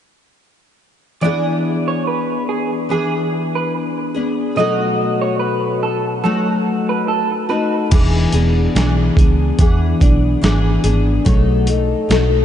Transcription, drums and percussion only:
0, 0, Header, 1, 2, 480
1, 0, Start_track
1, 0, Tempo, 835655
1, 705, Time_signature, 4, 2, 24, 8
1, 7148, End_track
2, 0, Start_track
2, 0, Title_t, "Drums"
2, 4547, Note_on_c, 9, 42, 76
2, 4547, Note_on_c, 9, 49, 68
2, 4548, Note_on_c, 9, 36, 83
2, 4604, Note_off_c, 9, 42, 0
2, 4605, Note_off_c, 9, 49, 0
2, 4606, Note_off_c, 9, 36, 0
2, 4782, Note_on_c, 9, 42, 65
2, 4839, Note_off_c, 9, 42, 0
2, 5033, Note_on_c, 9, 42, 81
2, 5035, Note_on_c, 9, 38, 105
2, 5091, Note_off_c, 9, 42, 0
2, 5092, Note_off_c, 9, 38, 0
2, 5266, Note_on_c, 9, 36, 74
2, 5276, Note_on_c, 9, 42, 62
2, 5324, Note_off_c, 9, 36, 0
2, 5334, Note_off_c, 9, 42, 0
2, 5506, Note_on_c, 9, 42, 85
2, 5508, Note_on_c, 9, 36, 86
2, 5564, Note_off_c, 9, 42, 0
2, 5565, Note_off_c, 9, 36, 0
2, 5751, Note_on_c, 9, 36, 82
2, 5754, Note_on_c, 9, 42, 58
2, 5809, Note_off_c, 9, 36, 0
2, 5811, Note_off_c, 9, 42, 0
2, 5995, Note_on_c, 9, 42, 73
2, 5997, Note_on_c, 9, 38, 95
2, 6053, Note_off_c, 9, 42, 0
2, 6054, Note_off_c, 9, 38, 0
2, 6226, Note_on_c, 9, 42, 61
2, 6283, Note_off_c, 9, 42, 0
2, 6468, Note_on_c, 9, 42, 70
2, 6469, Note_on_c, 9, 36, 85
2, 6526, Note_off_c, 9, 42, 0
2, 6527, Note_off_c, 9, 36, 0
2, 6703, Note_on_c, 9, 42, 64
2, 6760, Note_off_c, 9, 42, 0
2, 6954, Note_on_c, 9, 42, 79
2, 6956, Note_on_c, 9, 38, 99
2, 7012, Note_off_c, 9, 42, 0
2, 7013, Note_off_c, 9, 38, 0
2, 7148, End_track
0, 0, End_of_file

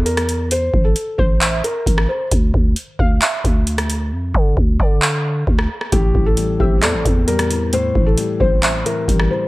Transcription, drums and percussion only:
0, 0, Header, 1, 2, 480
1, 0, Start_track
1, 0, Tempo, 451128
1, 544, Time_signature, 4, 2, 24, 8
1, 10079, End_track
2, 0, Start_track
2, 0, Title_t, "Drums"
2, 64, Note_on_c, 9, 42, 68
2, 170, Note_off_c, 9, 42, 0
2, 184, Note_on_c, 9, 37, 101
2, 184, Note_on_c, 9, 42, 68
2, 290, Note_off_c, 9, 42, 0
2, 291, Note_off_c, 9, 37, 0
2, 306, Note_on_c, 9, 42, 86
2, 412, Note_off_c, 9, 42, 0
2, 543, Note_on_c, 9, 42, 99
2, 649, Note_off_c, 9, 42, 0
2, 783, Note_on_c, 9, 36, 110
2, 890, Note_off_c, 9, 36, 0
2, 1019, Note_on_c, 9, 42, 76
2, 1125, Note_off_c, 9, 42, 0
2, 1263, Note_on_c, 9, 36, 96
2, 1370, Note_off_c, 9, 36, 0
2, 1504, Note_on_c, 9, 39, 120
2, 1504, Note_on_c, 9, 42, 86
2, 1610, Note_off_c, 9, 39, 0
2, 1610, Note_off_c, 9, 42, 0
2, 1748, Note_on_c, 9, 42, 68
2, 1854, Note_off_c, 9, 42, 0
2, 1983, Note_on_c, 9, 36, 99
2, 1990, Note_on_c, 9, 42, 83
2, 2089, Note_off_c, 9, 36, 0
2, 2097, Note_off_c, 9, 42, 0
2, 2104, Note_on_c, 9, 37, 97
2, 2211, Note_off_c, 9, 37, 0
2, 2463, Note_on_c, 9, 42, 96
2, 2464, Note_on_c, 9, 36, 107
2, 2569, Note_off_c, 9, 42, 0
2, 2570, Note_off_c, 9, 36, 0
2, 2704, Note_on_c, 9, 36, 109
2, 2810, Note_off_c, 9, 36, 0
2, 2939, Note_on_c, 9, 42, 78
2, 3045, Note_off_c, 9, 42, 0
2, 3184, Note_on_c, 9, 36, 101
2, 3290, Note_off_c, 9, 36, 0
2, 3423, Note_on_c, 9, 39, 123
2, 3424, Note_on_c, 9, 42, 81
2, 3530, Note_off_c, 9, 39, 0
2, 3530, Note_off_c, 9, 42, 0
2, 3664, Note_on_c, 9, 36, 100
2, 3668, Note_on_c, 9, 42, 66
2, 3771, Note_off_c, 9, 36, 0
2, 3774, Note_off_c, 9, 42, 0
2, 3904, Note_on_c, 9, 42, 68
2, 4010, Note_off_c, 9, 42, 0
2, 4024, Note_on_c, 9, 37, 99
2, 4024, Note_on_c, 9, 42, 70
2, 4130, Note_off_c, 9, 37, 0
2, 4130, Note_off_c, 9, 42, 0
2, 4145, Note_on_c, 9, 42, 87
2, 4252, Note_off_c, 9, 42, 0
2, 4623, Note_on_c, 9, 36, 108
2, 4730, Note_off_c, 9, 36, 0
2, 4863, Note_on_c, 9, 36, 94
2, 4969, Note_off_c, 9, 36, 0
2, 5103, Note_on_c, 9, 36, 100
2, 5210, Note_off_c, 9, 36, 0
2, 5343, Note_on_c, 9, 39, 120
2, 5450, Note_off_c, 9, 39, 0
2, 5823, Note_on_c, 9, 36, 98
2, 5929, Note_off_c, 9, 36, 0
2, 5944, Note_on_c, 9, 37, 99
2, 6050, Note_off_c, 9, 37, 0
2, 6184, Note_on_c, 9, 37, 75
2, 6290, Note_off_c, 9, 37, 0
2, 6302, Note_on_c, 9, 42, 97
2, 6303, Note_on_c, 9, 36, 110
2, 6409, Note_off_c, 9, 42, 0
2, 6410, Note_off_c, 9, 36, 0
2, 6543, Note_on_c, 9, 36, 104
2, 6650, Note_off_c, 9, 36, 0
2, 6779, Note_on_c, 9, 42, 76
2, 6885, Note_off_c, 9, 42, 0
2, 7023, Note_on_c, 9, 36, 100
2, 7130, Note_off_c, 9, 36, 0
2, 7263, Note_on_c, 9, 39, 122
2, 7263, Note_on_c, 9, 42, 83
2, 7369, Note_off_c, 9, 39, 0
2, 7370, Note_off_c, 9, 42, 0
2, 7504, Note_on_c, 9, 36, 96
2, 7507, Note_on_c, 9, 42, 67
2, 7610, Note_off_c, 9, 36, 0
2, 7614, Note_off_c, 9, 42, 0
2, 7743, Note_on_c, 9, 42, 70
2, 7850, Note_off_c, 9, 42, 0
2, 7863, Note_on_c, 9, 42, 71
2, 7864, Note_on_c, 9, 37, 101
2, 7970, Note_off_c, 9, 37, 0
2, 7970, Note_off_c, 9, 42, 0
2, 7986, Note_on_c, 9, 42, 86
2, 8092, Note_off_c, 9, 42, 0
2, 8222, Note_on_c, 9, 42, 93
2, 8329, Note_off_c, 9, 42, 0
2, 8463, Note_on_c, 9, 36, 107
2, 8569, Note_off_c, 9, 36, 0
2, 8698, Note_on_c, 9, 42, 75
2, 8804, Note_off_c, 9, 42, 0
2, 8943, Note_on_c, 9, 36, 97
2, 9049, Note_off_c, 9, 36, 0
2, 9183, Note_on_c, 9, 39, 124
2, 9183, Note_on_c, 9, 42, 85
2, 9289, Note_off_c, 9, 39, 0
2, 9289, Note_off_c, 9, 42, 0
2, 9427, Note_on_c, 9, 42, 66
2, 9533, Note_off_c, 9, 42, 0
2, 9662, Note_on_c, 9, 36, 97
2, 9670, Note_on_c, 9, 42, 80
2, 9769, Note_off_c, 9, 36, 0
2, 9776, Note_off_c, 9, 42, 0
2, 9784, Note_on_c, 9, 37, 98
2, 9890, Note_off_c, 9, 37, 0
2, 10079, End_track
0, 0, End_of_file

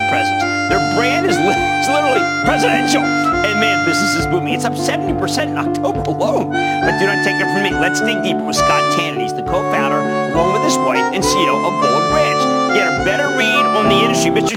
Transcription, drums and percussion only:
0, 0, Header, 1, 2, 480
1, 0, Start_track
1, 0, Tempo, 584795
1, 2726, Time_signature, 12, 3, 24, 8
1, 11893, End_track
2, 0, Start_track
2, 0, Title_t, "Drums"
2, 568, Note_on_c, 9, 36, 67
2, 650, Note_off_c, 9, 36, 0
2, 1286, Note_on_c, 9, 36, 59
2, 1368, Note_off_c, 9, 36, 0
2, 2005, Note_on_c, 9, 36, 64
2, 2087, Note_off_c, 9, 36, 0
2, 2725, Note_on_c, 9, 36, 64
2, 2807, Note_off_c, 9, 36, 0
2, 3445, Note_on_c, 9, 36, 72
2, 3527, Note_off_c, 9, 36, 0
2, 4165, Note_on_c, 9, 36, 68
2, 4247, Note_off_c, 9, 36, 0
2, 4884, Note_on_c, 9, 36, 70
2, 4966, Note_off_c, 9, 36, 0
2, 5603, Note_on_c, 9, 36, 61
2, 5685, Note_off_c, 9, 36, 0
2, 6325, Note_on_c, 9, 36, 66
2, 6407, Note_off_c, 9, 36, 0
2, 7046, Note_on_c, 9, 36, 67
2, 7129, Note_off_c, 9, 36, 0
2, 7768, Note_on_c, 9, 36, 64
2, 7850, Note_off_c, 9, 36, 0
2, 8487, Note_on_c, 9, 36, 68
2, 8569, Note_off_c, 9, 36, 0
2, 9206, Note_on_c, 9, 36, 68
2, 9288, Note_off_c, 9, 36, 0
2, 9926, Note_on_c, 9, 36, 66
2, 10008, Note_off_c, 9, 36, 0
2, 10646, Note_on_c, 9, 36, 70
2, 10728, Note_off_c, 9, 36, 0
2, 11367, Note_on_c, 9, 36, 58
2, 11449, Note_off_c, 9, 36, 0
2, 11893, End_track
0, 0, End_of_file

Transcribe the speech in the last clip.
presidents. Their brand is, li- literally presidential. And man, business is booming. It's up 70% in October alone. But do not take it from me. Let's dig deeper with Scott Tannen. He's the co-founder, along with his wife and CEO of Boll & Branch, to get a better read on the industry. Mr.